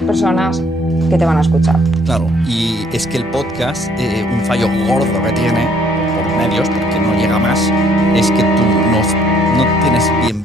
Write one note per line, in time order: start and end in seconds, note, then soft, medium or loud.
0.00 2.49 E2 medium
0.00 2.50 E3 medium
0.00 2.50 G5 medium
2.50 10.28 E2 medium
2.50 10.28 E3 medium
2.89 10.28 G3 medium
5.14 10.28 D#4 medium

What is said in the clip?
personas que te van a escuchar. Claro, y es que el podcast, eh, un fallo gordo que tiene por, por medios, porque no llega más, es que tú no, no tienes bien,